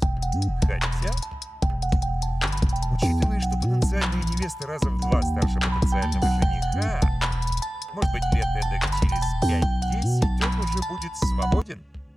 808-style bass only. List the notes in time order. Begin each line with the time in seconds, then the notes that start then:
0.02 E1
0.32 G2
0.47 E1
0.62 E1
1.62 E1
1.92 E1
2.42 G1
2.62 E1
2.92 D#1
3.02 E2
3.22 B1
3.62 B2
3.82 B1
4.22 A1
4.32 B1
4.82 B1
5.12 D#2
5.42 B1
5.82 B1
6.02 D#2
6.12 B1
6.22 B1
6.42 E1
6.72 G2
6.87 E1
7.02 E1
8.02 E1
8.32 E1
8.82 G1
9.02 E1
9.32 D#1
9.42 E2
9.62 B1
10.02 B2
10.22 B1
10.62 A1
10.72 B1
11.22 B1
11.52 D#2